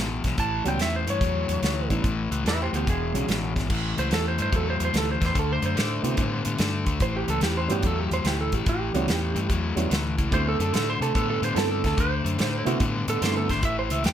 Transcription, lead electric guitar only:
0.40 0.66 A5 medium
0.68 0.80 G5 medium
0.82 0.94 E5 medium
0.96 1.08 C5 medium
1.10 1.89 C#5 medium
2.48 2.60 B4 medium
2.48 2.60 E5 medium
2.62 2.73 G4 medium
2.62 2.74 C5 medium
2.75 2.87 B3 medium
2.75 2.88 G4 medium
2.90 3.28 G#4 medium
3.99 4.11 C5 medium
4.14 4.26 A4 medium
4.28 4.40 C5 medium
4.42 4.56 C5 medium
4.56 4.67 A4 medium
4.70 4.81 C5 medium
4.85 4.96 C5 medium
4.98 5.09 A4 medium
5.12 5.23 C5 medium
5.26 5.37 C5 medium
5.39 5.52 A4 medium
5.52 5.64 C5 medium
5.66 6.44 C5 medium
7.02 7.15 C5 medium
7.17 7.30 G4 medium
7.30 7.42 A4 medium
7.43 7.56 G4 medium
7.57 7.70 C5 medium
7.72 7.87 G4 medium
7.87 8.00 A4 medium
8.00 8.12 G4 medium
8.13 8.26 C5 medium
8.27 8.39 G4 medium
8.41 8.54 A4 medium
8.54 8.67 G4 medium
8.69 9.48 G4 loud
10.34 10.46 C5 medium
10.48 10.61 A4 medium
10.62 10.74 A4 medium
10.76 10.90 A4 medium
10.90 11.02 C5 medium
11.02 11.15 A4 medium
11.16 11.29 A4 medium
11.30 11.43 A4 medium
11.44 11.57 C5 medium
11.58 11.71 A4 loud
11.72 11.84 A4 medium
11.86 11.99 A4 medium
12.00 12.79 C5 loud
13.10 13.23 A4 loud
13.23 13.36 C5 medium
13.37 13.51 A4 medium
13.51 13.63 C5 medium
13.65 13.78 E5 loud
13.79 13.91 C5 loud
13.91 14.05 E5 medium
14.06 14.13 G5 medium

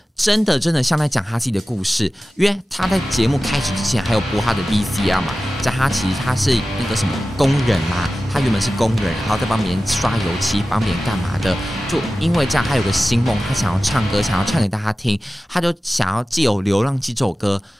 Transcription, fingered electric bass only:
2.83 3.11 C1 loud
3.13 3.42 C1 medium
3.45 3.73 G1 medium
3.75 4.04 C1 medium
4.06 4.34 C1 medium
4.36 4.65 F#1 loud
4.67 4.96 C1 medium
4.98 5.27 C#1 medium
5.29 5.58 C1 medium
5.60 5.88 C1 medium
5.91 6.19 F#1 loud
6.22 6.50 C1 medium
6.52 6.81 G1 medium
6.84 7.12 C1 loud
7.15 7.43 C1 medium
7.44 7.73 C#1 medium
7.75 8.04 C1 loud
8.05 8.34 C1 medium
8.37 8.65 G1 loud
8.67 8.96 C1 medium
8.98 9.27 C1 medium
9.29 9.57 F#1 loud
9.60 9.88 C1 medium
9.90 10.18 C#1 loud
10.20 10.49 C1 loud
10.51 10.79 C1 medium
10.81 11.10 F#1 loud
11.12 11.40 C1 medium
11.43 11.71 G1 medium
11.74 12.02 C1 medium
12.04 12.32 C1 medium
12.35 12.63 C#1 medium
12.65 12.93 C1 loud
12.95 13.24 C1 medium
13.26 13.55 G1 loud
13.56 13.85 C1 medium
13.87 14.16 C1 loud
14.17 14.46 F#1 medium
14.48 14.63 C1 medium

